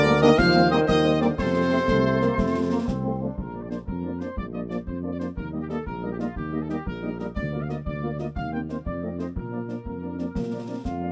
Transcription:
Already playing: D2 D3 A#4 D5 D6
0.05 G3 A#3 D4
0.21 D#3 G3 A#3 D4 D#5 D#6, snare
0.38 D#2 F3 C5 F5 F6, concert bass drum, snare
0.55 G3 A#3 C4
0.71 D#3 G3 A#3 C4 D#5 D#6
0.88 D#2 D#3 D#5 D#6, concert bass drum, snare
1.05 G3 A#3 C4, snare
1.20 D3 G3 A#3 C4 D5 D6, snare
1.37 F2 C3 A4 C5 C6, concert bass drum, snare
1.55 F3 A3 C4
1.71 F3 A3 C4
1.88 C2 A3, concert bass drum, snare
2.05 F3 A3 C4
2.20 F3 A3 A#3 C4, snare
2.37 F2 A3, concert bass drum, snare
2.55 F3 A3 C4
2.71 F3 A3 A#3 C4
2.88 C2 C4, concert bass drum, snare
3.04 F3 A3 C4
3.21 F3 A3 C4 D4
3.37 A#1 A#4, concert bass drum
3.54 F3 A#3 D4 F4 D5
3.62 D5
3.70 F3 A#3 D4 F4 C5 D5, snare
3.86 F2 A#4, concert bass drum
4.04 F3 A#3 D4 F4 D5
4.20 F3 A#3 D4 F4 C5 D5, snare
4.37 A#1 D5, concert bass drum
4.53 F3 A#3 D4 F4 D5 D#5
4.70 F3 A#3 D4 F4 D5, snare
4.86 F2 C5, concert bass drum
5.03 F3 A#3 D4 F4 D5
5.12 D5
5.19 F3 A#3 D4 F4 C5 D5, snare
5.36 D#2 A#4, concert bass drum
5.53 G3 A#3 D#4 G4 D#5
5.61 G4
5.69 G3 A#3 D#4 G4 A4 D#5, snare
5.86 A#1 A#4, concert bass drum
6.03 G3 A#3 D#4 G4 D#5
6.12 G4
6.19 G3 A#3 D#4 F4 G4 D#5, snare
6.36 D#2 G4, concert bass drum
6.52 G3 A#3 D#4 G4 D#5
6.61 A4
6.69 G3 A#3 D#4 G4 D#5, snare
6.86 A#1 A#4, concert bass drum
7.03 G3 A#3 D#4 G4 D#5
7.19 G3 A#3 D#4 G4 A#4 D#5, snare
7.35 D2 D5, concert bass drum
7.53 A#3 F4 A#4 D5
7.61 F5
7.69 A#3 F4 A#4 D5 D#5, snare
7.85 D2 D5, concert bass drum
8.03 A#3 F4 A#4 D5
8.18 A#3 F4 A#4 D5 D#5, snare
8.36 D#2 F5, concert bass drum
8.52 A#3 C4 D#4 A#4 C5 G5
8.69 A#3 C4 D#4 A#4 C5, snare
8.86 F2 D5, concert bass drum
9.03 A3 C4 D#4 A4 D#5
9.19 A3 C4 D#4 A4 C5 D#5, snare
9.36 A#2 A#4, concert bass drum
9.52 F3 A#3 D4 A#4 D5
9.68 F3 A#3 D4 A#4 D5, snare
9.85 F2 A#3, concert bass drum
10.02 F3 A#3 D4 A#4 D5
10.11 D4
10.18 F3 A#3 C4 D4 A#4 D5, snare
10.35 A#2 A#3, concert bass drum, snare
10.52 F3 A#3 D4 A#4 D5
10.68 F3 A#3 C4 D4 A#4 D5
10.84 F2 F4 F5, concert bass drum, snare
11.01 F3 A#3 D4 A#4 D5

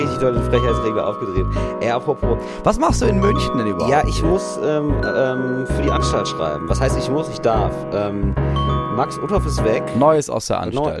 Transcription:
0.01 C#2 E3 F#3 G#3 B3 D#4
0.36 B1 F#3 G#3 B3 D#4
0.55 C#6
0.68 F#3 G#3 B3 D#4 D#6
1.37 G#1
1.55 F#3 G#3 B3 D#4
2.22 G#1 F#3 G#3 B3 D#4
2.89 A#1
3.02 B1 F#3 G#3 B3 D#4
3.22 C#6
3.36 F#3 G#3 B3 D#4 D#6
4.03 G#1
4.23 F#3 G#3 B3 D#4
4.89 G#1 F#3 G#3 B3 D#4
5.03 F#3 G#3 B3 D#4 F#6
5.37 F#3 G#3 B3 D#4
5.70 C#2 E3 F#3 G#3 B3 D#4
5.88 C#6
6.01 C#2 E3 F#3 G#3 B3 D#4 D#6
6.70 B1
6.89 C#2 E3 F#3 G#3 B3 D#4
7.53 B1 C#2 E3 F#3 G#3 B3 D#4
8.23 C2
8.36 C#2 E3 F#3 G#3 B3 D#4
8.56 C#6
8.67 C#2 E3 F#3 G#3 B3 D#4 D#6
9.37 B1
9.58 C#2 E3 F#3 G#3 B3 D#4

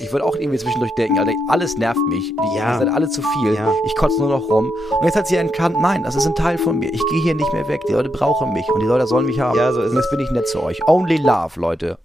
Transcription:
Already playing: F#4 A4 D5 D6
0.23 A4
0.66 A5
1.09 D4 A5
1.53 F#4
1.95 D4 C#6
2.38 E5 B5
2.81 D4
3.24 A5 D6
3.66 A4 A5
4.08 E4
4.49 A4 B5
4.91 C#5 A5
5.32 A4
5.75 A5
6.17 G#4 G#5
6.59 E4
7.00 G#4 C#6
7.41 D5 B5
7.84 G#4
8.26 E5 A5
8.68 A4 B5
9.10 E4 C#6
9.53 A4 D6
9.96 C#5 E6
10.38 A4
10.81 A5
11.24 A4 A5

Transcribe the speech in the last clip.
Ich würde auch irgendwie zwischendurch denken, Alter, alles nervt mich. Die, Ja. Seid alle zu viel. Ja. Ich kotze nur noch rum. Und jetzt hat sie erkannt, nein, das ist ein Teil von mir. Ich gehe hier nicht mehr weg. Die Leute brauchen mich und die Leute sollen mich haben. Ja, so ist und jetzt es. bin ich nett zu euch. Only love, Leute.